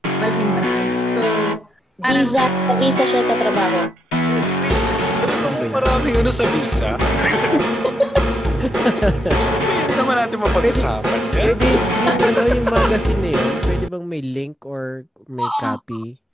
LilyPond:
<<
  \new Staff \with { instrumentName = "Overdriven electric guitar" } { \clef bass \time 4/4 \key fis \minor \tempo 4 = 104 <fis, cis fis>4 <b, fis b>4 <a, e a>8 r4 <fis, cis>8 | <fis, cis fis>4 <b, fis b>4 <a, e a>8 r8 <e b e'>8 <fis, cis fis>8 | <fis, cis fis a cis' a'>8 <fis, cis fis a cis' a'>8 r2. | <fis, cis fis a cis' a'>8 <fis, cis fis a cis' a'>8 r2. |
<fis, cis fis a cis' a'>8 <fis, cis fis a cis' a'>8 r2. | <fis, cis fis a cis' a'>8 <fis, cis fis a cis' a'>8 r2. | }
  \new DrumStaff \with { instrumentName = "Drums" } \drummode { \time 4/4 r4 r4 r4 r4 | r4 r4 r4 r4 | <cymc bd sn>4 <hho sn>4 <hho bd sn>8 bd8 <hho sn>8 bd8 | <hho bd sn>4 <hho sn>4 <hho bd sn>8 bd8 <hho sn>8 bd8 |
<hho bd sn>4 <hho sn>4 <hho bd sn>8 bd8 <hho sn>8 bd8 | <hho bd sn>4 <hho sn>8 bd8 <hho bd sn>8 bd8 <hho sn>8 bd8 | }
>>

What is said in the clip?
malaking brand. So, parang, visa, sa visa siya katrabaho. Wait, meron akong maraming ano sa visa. pwede naman natin mapag-usapan yan. Pwede, yung ano, yung magazine na yun, pwede bang may link or may copy?